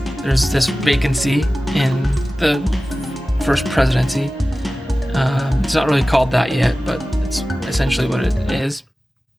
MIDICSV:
0, 0, Header, 1, 6, 480
1, 0, Start_track
1, 0, Tempo, 495868
1, 179, Time_signature, 4, 2, 24, 8
1, 8336, End_track
2, 0, Start_track
2, 0, Title_t, "Synth texture"
2, 0, Program_c, 0, 99
2, 2099, Note_on_c, 0, 65, 87
2, 2099, Note_on_c, 0, 77, 84
2, 8336, Note_off_c, 0, 65, 0
2, 8336, Note_off_c, 0, 77, 0
2, 8336, End_track
3, 0, Start_track
3, 0, Title_t, "Felt piano"
3, 0, Program_c, 1, 0
3, 0, Note_on_c, 1, 65, 100
3, 152, Note_off_c, 1, 65, 0
3, 166, Note_on_c, 1, 65, 106
3, 395, Note_off_c, 1, 65, 0
3, 406, Note_on_c, 1, 66, 108
3, 859, Note_off_c, 1, 66, 0
3, 886, Note_on_c, 1, 65, 110
3, 1814, Note_off_c, 1, 65, 0
3, 2805, Note_on_c, 1, 61, 103
3, 3285, Note_on_c, 1, 63, 122
3, 3307, Note_off_c, 1, 61, 0
3, 3738, Note_off_c, 1, 63, 0
3, 3767, Note_on_c, 1, 65, 107
3, 4007, Note_on_c, 1, 63, 107
3, 4020, Note_off_c, 1, 65, 0
3, 4236, Note_off_c, 1, 63, 0
3, 4246, Note_on_c, 1, 61, 97
3, 4699, Note_off_c, 1, 61, 0
3, 4727, Note_on_c, 1, 58, 100
3, 5654, Note_off_c, 1, 58, 0
3, 6166, Note_on_c, 1, 60, 85
3, 6286, Note_on_c, 1, 62, 98
3, 6296, Note_off_c, 1, 60, 0
3, 6646, Note_on_c, 1, 63, 102
3, 6664, Note_off_c, 1, 62, 0
3, 7126, Note_on_c, 1, 60, 89
3, 7147, Note_off_c, 1, 63, 0
3, 7366, Note_on_c, 1, 58, 91
3, 7380, Note_off_c, 1, 60, 0
3, 7591, Note_off_c, 1, 58, 0
3, 7606, Note_on_c, 1, 58, 90
3, 7835, Note_off_c, 1, 58, 0
3, 7846, Note_on_c, 1, 56, 94
3, 8206, Note_on_c, 1, 60, 103
3, 8224, Note_off_c, 1, 56, 0
3, 8336, Note_off_c, 1, 60, 0
3, 8336, End_track
4, 0, Start_track
4, 0, Title_t, "Synth arpeggio sound"
4, 0, Program_c, 2, 84
4, 60, Note_on_c, 2, 60, 104
4, 107, Note_off_c, 2, 60, 0
4, 180, Note_on_c, 2, 61, 81
4, 259, Note_off_c, 2, 61, 0
4, 420, Note_on_c, 2, 61, 102
4, 499, Note_off_c, 2, 61, 0
4, 539, Note_on_c, 2, 73, 103
4, 587, Note_off_c, 2, 73, 0
4, 659, Note_on_c, 2, 65, 102
4, 739, Note_off_c, 2, 65, 0
4, 899, Note_on_c, 2, 73, 75
4, 1013, Note_off_c, 2, 73, 0
4, 1019, Note_on_c, 2, 61, 99
4, 1099, Note_off_c, 2, 61, 0
4, 1139, Note_on_c, 2, 73, 101
4, 1253, Note_off_c, 2, 73, 0
4, 1379, Note_on_c, 2, 61, 80
4, 1488, Note_off_c, 2, 61, 0
4, 1499, Note_on_c, 2, 61, 101
4, 1547, Note_off_c, 2, 61, 0
4, 1619, Note_on_c, 2, 61, 104
4, 1733, Note_off_c, 2, 61, 0
4, 1860, Note_on_c, 2, 65, 107
4, 1973, Note_off_c, 2, 65, 0
4, 1980, Note_on_c, 2, 61, 74
4, 2093, Note_off_c, 2, 61, 0
4, 2099, Note_on_c, 2, 65, 105
4, 2179, Note_off_c, 2, 65, 0
4, 2340, Note_on_c, 2, 73, 78
4, 2453, Note_off_c, 2, 73, 0
4, 2459, Note_on_c, 2, 61, 105
4, 2539, Note_off_c, 2, 61, 0
4, 2579, Note_on_c, 2, 63, 83
4, 2693, Note_off_c, 2, 63, 0
4, 2819, Note_on_c, 2, 56, 74
4, 2867, Note_off_c, 2, 56, 0
4, 2939, Note_on_c, 2, 60, 102
4, 2987, Note_off_c, 2, 60, 0
4, 3059, Note_on_c, 2, 61, 85
4, 3139, Note_off_c, 2, 61, 0
4, 3299, Note_on_c, 2, 61, 105
4, 3379, Note_off_c, 2, 61, 0
4, 3419, Note_on_c, 2, 73, 105
4, 3467, Note_off_c, 2, 73, 0
4, 3540, Note_on_c, 2, 65, 102
4, 3619, Note_off_c, 2, 65, 0
4, 3780, Note_on_c, 2, 73, 80
4, 3893, Note_off_c, 2, 73, 0
4, 3900, Note_on_c, 2, 61, 102
4, 3979, Note_off_c, 2, 61, 0
4, 4019, Note_on_c, 2, 63, 83
4, 4133, Note_off_c, 2, 63, 0
4, 4259, Note_on_c, 2, 56, 79
4, 4307, Note_off_c, 2, 56, 0
4, 4379, Note_on_c, 2, 59, 99
4, 4427, Note_off_c, 2, 59, 0
4, 4499, Note_on_c, 2, 61, 87
4, 4579, Note_off_c, 2, 61, 0
4, 4739, Note_on_c, 2, 61, 99
4, 4819, Note_off_c, 2, 61, 0
4, 4859, Note_on_c, 2, 73, 102
4, 4907, Note_off_c, 2, 73, 0
4, 4979, Note_on_c, 2, 65, 100
4, 5059, Note_off_c, 2, 65, 0
4, 5219, Note_on_c, 2, 73, 77
4, 5333, Note_off_c, 2, 73, 0
4, 5339, Note_on_c, 2, 61, 101
4, 5419, Note_off_c, 2, 61, 0
4, 5459, Note_on_c, 2, 63, 82
4, 5573, Note_off_c, 2, 63, 0
4, 5700, Note_on_c, 2, 56, 81
4, 5747, Note_off_c, 2, 56, 0
4, 5820, Note_on_c, 2, 59, 105
4, 5867, Note_off_c, 2, 59, 0
4, 5939, Note_on_c, 2, 60, 81
4, 6019, Note_off_c, 2, 60, 0
4, 6179, Note_on_c, 2, 60, 102
4, 6259, Note_off_c, 2, 60, 0
4, 6299, Note_on_c, 2, 72, 102
4, 6347, Note_off_c, 2, 72, 0
4, 6419, Note_on_c, 2, 65, 104
4, 6499, Note_off_c, 2, 65, 0
4, 6660, Note_on_c, 2, 72, 73
4, 6774, Note_off_c, 2, 72, 0
4, 6780, Note_on_c, 2, 60, 104
4, 6859, Note_off_c, 2, 60, 0
4, 6900, Note_on_c, 2, 63, 82
4, 7014, Note_off_c, 2, 63, 0
4, 7140, Note_on_c, 2, 55, 78
4, 7187, Note_off_c, 2, 55, 0
4, 7260, Note_on_c, 2, 60, 106
4, 7307, Note_off_c, 2, 60, 0
4, 7380, Note_on_c, 2, 60, 84
4, 7459, Note_off_c, 2, 60, 0
4, 7620, Note_on_c, 2, 61, 111
4, 7699, Note_off_c, 2, 61, 0
4, 7740, Note_on_c, 2, 73, 97
4, 7787, Note_off_c, 2, 73, 0
4, 7859, Note_on_c, 2, 65, 108
4, 7939, Note_off_c, 2, 65, 0
4, 8100, Note_on_c, 2, 73, 82
4, 8213, Note_off_c, 2, 73, 0
4, 8219, Note_on_c, 2, 61, 106
4, 8299, Note_off_c, 2, 61, 0
4, 8336, End_track
5, 0, Start_track
5, 0, Title_t, "String machine"
5, 0, Program_c, 3, 50
5, 0, Note_on_c, 3, 46, 83
5, 0, Note_on_c, 3, 54, 77
5, 0, Note_on_c, 3, 56, 78
5, 0, Note_on_c, 3, 77, 91
5, 2061, Note_off_c, 3, 77, 0
5, 2078, Note_off_c, 3, 46, 0
5, 2078, Note_off_c, 3, 54, 0
5, 2078, Note_off_c, 3, 56, 0
5, 2099, Note_on_c, 3, 72, 75
5, 2100, Note_on_c, 3, 49, 83
5, 2100, Note_on_c, 3, 53, 76
5, 2100, Note_on_c, 3, 63, 90
5, 4000, Note_off_c, 3, 49, 0
5, 4000, Note_off_c, 3, 53, 0
5, 4000, Note_off_c, 3, 72, 0
5, 4020, Note_on_c, 3, 47, 83
5, 4020, Note_on_c, 3, 58, 78
5, 4020, Note_on_c, 3, 61, 80
5, 5901, Note_off_c, 3, 63, 0
5, 5920, Note_off_c, 3, 47, 0
5, 5920, Note_off_c, 3, 58, 0
5, 5920, Note_off_c, 3, 61, 0
5, 5939, Note_on_c, 3, 55, 74
5, 5940, Note_on_c, 3, 51, 84
5, 5940, Note_on_c, 3, 65, 94
5, 5940, Note_on_c, 3, 74, 76
5, 7603, Note_off_c, 3, 51, 0
5, 7603, Note_off_c, 3, 55, 0
5, 7603, Note_off_c, 3, 74, 0
5, 7619, Note_on_c, 3, 46, 87
5, 7619, Note_on_c, 3, 54, 75
5, 7619, Note_on_c, 3, 56, 76
5, 8336, Note_off_c, 3, 46, 0
5, 8336, Note_off_c, 3, 54, 0
5, 8336, Note_off_c, 3, 56, 0
5, 8336, Note_off_c, 3, 65, 0
5, 8336, End_track
6, 0, Start_track
6, 0, Title_t, "Drums"
6, 59, Note_on_c, 9, 38, 67
6, 59, Note_on_c, 9, 42, 58
6, 156, Note_off_c, 9, 38, 0
6, 156, Note_off_c, 9, 42, 0
6, 179, Note_on_c, 9, 42, 77
6, 276, Note_off_c, 9, 42, 0
6, 299, Note_on_c, 9, 36, 122
6, 299, Note_on_c, 9, 42, 34
6, 396, Note_off_c, 9, 36, 0
6, 396, Note_off_c, 9, 42, 0
6, 420, Note_on_c, 9, 42, 77
6, 420, Note_on_c, 9, 45, 88
6, 516, Note_off_c, 9, 42, 0
6, 516, Note_off_c, 9, 45, 0
6, 539, Note_on_c, 9, 42, 51
6, 636, Note_off_c, 9, 42, 0
6, 659, Note_on_c, 9, 38, 123
6, 659, Note_on_c, 9, 42, 78
6, 756, Note_off_c, 9, 38, 0
6, 756, Note_off_c, 9, 42, 0
6, 780, Note_on_c, 9, 42, 38
6, 876, Note_off_c, 9, 42, 0
6, 899, Note_on_c, 9, 36, 116
6, 900, Note_on_c, 9, 42, 80
6, 900, Note_on_c, 9, 76, 37
6, 996, Note_off_c, 9, 36, 0
6, 997, Note_off_c, 9, 42, 0
6, 997, Note_off_c, 9, 76, 0
6, 1020, Note_on_c, 9, 42, 50
6, 1116, Note_off_c, 9, 42, 0
6, 1139, Note_on_c, 9, 42, 81
6, 1236, Note_off_c, 9, 42, 0
6, 1379, Note_on_c, 9, 36, 116
6, 1379, Note_on_c, 9, 42, 72
6, 1379, Note_on_c, 9, 76, 48
6, 1476, Note_off_c, 9, 36, 0
6, 1476, Note_off_c, 9, 42, 0
6, 1476, Note_off_c, 9, 76, 0
6, 1499, Note_on_c, 9, 42, 51
6, 1596, Note_off_c, 9, 42, 0
6, 1619, Note_on_c, 9, 38, 120
6, 1619, Note_on_c, 9, 42, 77
6, 1659, Note_off_c, 9, 38, 0
6, 1659, Note_on_c, 9, 38, 93
6, 1699, Note_off_c, 9, 38, 0
6, 1699, Note_on_c, 9, 38, 79
6, 1716, Note_off_c, 9, 42, 0
6, 1739, Note_off_c, 9, 38, 0
6, 1739, Note_on_c, 9, 38, 65
6, 1739, Note_on_c, 9, 76, 76
6, 1779, Note_off_c, 9, 38, 0
6, 1779, Note_on_c, 9, 38, 51
6, 1799, Note_on_c, 9, 42, 78
6, 1819, Note_off_c, 9, 38, 0
6, 1819, Note_on_c, 9, 38, 43
6, 1836, Note_off_c, 9, 76, 0
6, 1896, Note_off_c, 9, 42, 0
6, 1916, Note_off_c, 9, 38, 0
6, 1979, Note_on_c, 9, 36, 116
6, 1979, Note_on_c, 9, 38, 65
6, 1979, Note_on_c, 9, 42, 24
6, 1979, Note_on_c, 9, 76, 53
6, 2019, Note_off_c, 9, 42, 0
6, 2019, Note_on_c, 9, 42, 29
6, 2059, Note_off_c, 9, 42, 0
6, 2059, Note_on_c, 9, 42, 33
6, 2076, Note_off_c, 9, 36, 0
6, 2076, Note_off_c, 9, 38, 0
6, 2076, Note_off_c, 9, 76, 0
6, 2099, Note_off_c, 9, 42, 0
6, 2099, Note_on_c, 9, 36, 101
6, 2099, Note_on_c, 9, 42, 78
6, 2139, Note_off_c, 9, 42, 0
6, 2139, Note_on_c, 9, 42, 41
6, 2179, Note_off_c, 9, 42, 0
6, 2179, Note_on_c, 9, 42, 46
6, 2196, Note_off_c, 9, 36, 0
6, 2219, Note_off_c, 9, 42, 0
6, 2219, Note_on_c, 9, 42, 34
6, 2316, Note_off_c, 9, 42, 0
6, 2459, Note_on_c, 9, 42, 50
6, 2556, Note_off_c, 9, 42, 0
6, 2579, Note_on_c, 9, 36, 118
6, 2579, Note_on_c, 9, 42, 77
6, 2639, Note_on_c, 9, 38, 122
6, 2676, Note_off_c, 9, 36, 0
6, 2676, Note_off_c, 9, 42, 0
6, 2736, Note_off_c, 9, 38, 0
6, 2820, Note_on_c, 9, 42, 77
6, 2820, Note_on_c, 9, 76, 35
6, 2917, Note_off_c, 9, 42, 0
6, 2917, Note_off_c, 9, 76, 0
6, 2940, Note_on_c, 9, 42, 48
6, 3037, Note_off_c, 9, 42, 0
6, 3059, Note_on_c, 9, 42, 77
6, 3156, Note_off_c, 9, 42, 0
6, 3179, Note_on_c, 9, 36, 104
6, 3180, Note_on_c, 9, 42, 36
6, 3276, Note_off_c, 9, 36, 0
6, 3277, Note_off_c, 9, 42, 0
6, 3300, Note_on_c, 9, 42, 75
6, 3397, Note_off_c, 9, 42, 0
6, 3420, Note_on_c, 9, 42, 51
6, 3420, Note_on_c, 9, 45, 85
6, 3420, Note_on_c, 9, 76, 73
6, 3517, Note_off_c, 9, 42, 0
6, 3517, Note_off_c, 9, 45, 0
6, 3517, Note_off_c, 9, 76, 0
6, 3540, Note_on_c, 9, 38, 119
6, 3540, Note_on_c, 9, 42, 78
6, 3636, Note_off_c, 9, 38, 0
6, 3636, Note_off_c, 9, 42, 0
6, 3659, Note_on_c, 9, 36, 116
6, 3756, Note_off_c, 9, 36, 0
6, 3779, Note_on_c, 9, 42, 71
6, 3876, Note_off_c, 9, 42, 0
6, 3900, Note_on_c, 9, 38, 65
6, 3900, Note_on_c, 9, 42, 50
6, 3996, Note_off_c, 9, 38, 0
6, 3996, Note_off_c, 9, 42, 0
6, 4019, Note_on_c, 9, 42, 81
6, 4116, Note_off_c, 9, 42, 0
6, 4139, Note_on_c, 9, 42, 35
6, 4236, Note_off_c, 9, 42, 0
6, 4259, Note_on_c, 9, 36, 102
6, 4259, Note_on_c, 9, 42, 77
6, 4259, Note_on_c, 9, 45, 93
6, 4356, Note_off_c, 9, 36, 0
6, 4356, Note_off_c, 9, 42, 0
6, 4356, Note_off_c, 9, 45, 0
6, 4380, Note_on_c, 9, 42, 47
6, 4409, Note_off_c, 9, 42, 0
6, 4409, Note_on_c, 9, 42, 38
6, 4439, Note_off_c, 9, 42, 0
6, 4439, Note_on_c, 9, 42, 32
6, 4469, Note_off_c, 9, 42, 0
6, 4469, Note_on_c, 9, 42, 25
6, 4499, Note_off_c, 9, 42, 0
6, 4499, Note_on_c, 9, 38, 111
6, 4499, Note_on_c, 9, 42, 77
6, 4530, Note_off_c, 9, 42, 0
6, 4530, Note_on_c, 9, 42, 19
6, 4590, Note_off_c, 9, 42, 0
6, 4590, Note_on_c, 9, 42, 13
6, 4596, Note_off_c, 9, 38, 0
6, 4687, Note_off_c, 9, 42, 0
6, 4739, Note_on_c, 9, 36, 120
6, 4740, Note_on_c, 9, 42, 80
6, 4836, Note_off_c, 9, 36, 0
6, 4836, Note_off_c, 9, 42, 0
6, 4860, Note_on_c, 9, 42, 47
6, 4956, Note_off_c, 9, 42, 0
6, 4980, Note_on_c, 9, 42, 78
6, 5076, Note_off_c, 9, 42, 0
6, 5100, Note_on_c, 9, 42, 35
6, 5197, Note_off_c, 9, 42, 0
6, 5219, Note_on_c, 9, 42, 71
6, 5219, Note_on_c, 9, 76, 50
6, 5316, Note_off_c, 9, 42, 0
6, 5316, Note_off_c, 9, 76, 0
6, 5339, Note_on_c, 9, 36, 105
6, 5340, Note_on_c, 9, 42, 51
6, 5436, Note_off_c, 9, 36, 0
6, 5437, Note_off_c, 9, 42, 0
6, 5460, Note_on_c, 9, 38, 112
6, 5460, Note_on_c, 9, 42, 72
6, 5557, Note_off_c, 9, 38, 0
6, 5557, Note_off_c, 9, 42, 0
6, 5580, Note_on_c, 9, 76, 83
6, 5677, Note_off_c, 9, 76, 0
6, 5700, Note_on_c, 9, 42, 74
6, 5797, Note_off_c, 9, 42, 0
6, 5819, Note_on_c, 9, 36, 122
6, 5820, Note_on_c, 9, 38, 62
6, 5820, Note_on_c, 9, 42, 53
6, 5820, Note_on_c, 9, 76, 56
6, 5916, Note_off_c, 9, 36, 0
6, 5917, Note_off_c, 9, 38, 0
6, 5917, Note_off_c, 9, 42, 0
6, 5917, Note_off_c, 9, 76, 0
6, 5940, Note_on_c, 9, 42, 79
6, 6000, Note_off_c, 9, 42, 0
6, 6000, Note_on_c, 9, 42, 38
6, 6096, Note_off_c, 9, 42, 0
6, 6300, Note_on_c, 9, 42, 51
6, 6397, Note_off_c, 9, 42, 0
6, 6419, Note_on_c, 9, 36, 103
6, 6420, Note_on_c, 9, 38, 119
6, 6420, Note_on_c, 9, 42, 79
6, 6516, Note_off_c, 9, 36, 0
6, 6516, Note_off_c, 9, 38, 0
6, 6516, Note_off_c, 9, 42, 0
6, 6659, Note_on_c, 9, 42, 82
6, 6659, Note_on_c, 9, 76, 40
6, 6756, Note_off_c, 9, 42, 0
6, 6756, Note_off_c, 9, 76, 0
6, 6779, Note_on_c, 9, 42, 50
6, 6876, Note_off_c, 9, 42, 0
6, 6899, Note_on_c, 9, 36, 114
6, 6899, Note_on_c, 9, 42, 79
6, 6996, Note_off_c, 9, 36, 0
6, 6996, Note_off_c, 9, 42, 0
6, 7019, Note_on_c, 9, 42, 36
6, 7116, Note_off_c, 9, 42, 0
6, 7139, Note_on_c, 9, 42, 71
6, 7236, Note_off_c, 9, 42, 0
6, 7259, Note_on_c, 9, 42, 51
6, 7259, Note_on_c, 9, 45, 90
6, 7259, Note_on_c, 9, 76, 84
6, 7356, Note_off_c, 9, 42, 0
6, 7356, Note_off_c, 9, 45, 0
6, 7356, Note_off_c, 9, 76, 0
6, 7379, Note_on_c, 9, 38, 111
6, 7379, Note_on_c, 9, 42, 76
6, 7476, Note_off_c, 9, 38, 0
6, 7476, Note_off_c, 9, 42, 0
6, 7499, Note_on_c, 9, 36, 100
6, 7596, Note_off_c, 9, 36, 0
6, 7679, Note_on_c, 9, 42, 79
6, 7739, Note_off_c, 9, 42, 0
6, 7739, Note_on_c, 9, 38, 59
6, 7739, Note_on_c, 9, 42, 53
6, 7836, Note_off_c, 9, 38, 0
6, 7836, Note_off_c, 9, 42, 0
6, 7859, Note_on_c, 9, 42, 80
6, 7956, Note_off_c, 9, 42, 0
6, 7979, Note_on_c, 9, 36, 113
6, 7979, Note_on_c, 9, 42, 36
6, 8039, Note_off_c, 9, 42, 0
6, 8039, Note_on_c, 9, 42, 75
6, 8076, Note_off_c, 9, 36, 0
6, 8099, Note_on_c, 9, 45, 97
6, 8136, Note_off_c, 9, 42, 0
6, 8196, Note_off_c, 9, 45, 0
6, 8219, Note_on_c, 9, 42, 53
6, 8219, Note_on_c, 9, 76, 60
6, 8316, Note_off_c, 9, 42, 0
6, 8316, Note_off_c, 9, 76, 0
6, 8336, End_track
0, 0, End_of_file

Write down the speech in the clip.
there's this vacancy in the first presidency. Um, it's not really called that yet, but it's essentially what it is.